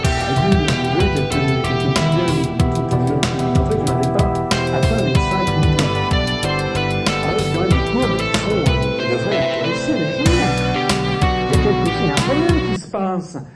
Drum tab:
CC |x---------------|----------------|----------------|----------------|
HH |xxxxxxxxxxxxxxox|xxxxxxxxxxxxxxox|xxxxxxxxxxxxxxox|xxxxxxxx--------|
TB |----------------|----------------|----------------|----------------|
SD |----o-------o---|----o-------o---|----o-------o---|----o-----------|
BD |o--o--o---------|o-----o---o---o-|o--o--o---------|o-----o---------|

CC |x---------------|
HH |x-x-x-x-x-x-x-x-|
TB |----x-------x---|
SD |----o-------o---|
BD |o-----o-o-----o-|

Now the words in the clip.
a dû enlever quelques, quelques pouillèmes pour, montrer qu'on n'avait pas atteint les 5 millions. Alors ça, c'est quand même des courbes qui font, euh, qui devraient intéresser les gens. Il y a quelque chose, il y a un problème qui se passe.